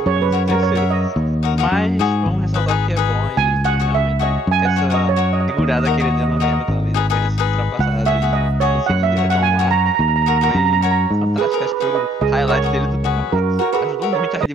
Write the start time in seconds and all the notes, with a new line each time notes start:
0.06 F#2 C#5
0.22 B4
0.32 F#4 A#4 C#5
0.48 F#4 A#4 C#5
0.63 C#5
0.75 F#4 A#4 E5
0.90 D#5
1.16 D#2
1.43 D#4 F#4 A#4
1.58 D#4 F#4 A#4
1.72 F#2
1.99 G#2 D#4 F#4 G#4
2.26 G#1
2.54 D#4 G#4 B4
2.68 D#4 G#4 B4
2.97 D#4 G#4 B4
3.37 C#2 G#5
3.64 F#4 G#4 C#5 F#5
3.79 F#4 G#4 C#5
3.95 E5
4.19 F#4 G#4 C#5 D#5
4.47 F#2
4.51 G#5
4.65 F#5
4.76 F#4 A#4 C#5
4.90 F#4 A#4 C#5
4.94 D#5
5.09 C#5
5.16 F#4 A#4 C#5
5.33 D#5
5.40 D#5
5.49 D#5
5.57 D#2 D#5
5.62 D#5
5.70 D#5
5.79 D#5
5.85 D#4 F#4 A#4 D#5
5.91 D#5
6.00 D#4 F#4 C#5 D#5
6.08 D#5
6.14 D#5
6.23 D#5
6.32 D#5
6.36 D#4 D#5
6.41 F#4 A#4 D#5
6.52 D#5
6.68 G#1
6.94 D#4 G#4 B4
7.10 D#4 G#4 B4
7.38 D#4 G#4 B4
7.79 C#2 F#5
8.05 F#4 G#4 C#5 E5
8.22 F#4 G#4 B4
8.33 D#5
8.60 F#4 G#4 C#5 D#5
8.86 F#2 F#5
9.03 E5
9.17 F#4 A#4 C#5
9.30 F#4 A#4 C#5 F#5
9.43 G#5
9.59 F#4 A#4 C#5
9.71 A#5
9.78 A#5
9.86 A#5
9.95 A#5
9.99 D#2 A#5
10.08 A#5
10.16 A#5
10.22 A#5
10.26 D#4 F#4 A#4 A#5
10.36 A#5
10.41 D#4 F#4 A#4 A#5
10.52 F#2 A#5
10.58 A#5
10.65 A#5
10.73 A#5
10.81 F#4 A#4 C#5 A#5
10.91 A#5
11.10 G#2
11.37 D#4 G#4 B4
11.51 D#4 G#4 A#4 B4
11.58 B4
11.65 B4
11.72 B4
11.80 D#4 G#4 B4
11.87 B4
11.95 B4 D#5
12.21 C#2 G#4 D#5
12.48 F#4 G#4 A#4 C#5
12.64 F#4 G#4 C#5
13.04 F#4 G#4 B4
13.32 F#2 F#4 A#4
13.59 F#4 A#4 C#5
13.72 F#4 G#4 A#4 B4 E5
14.02 F#4 A#4 E5
14.13 A#4 C#5
14.41 D#5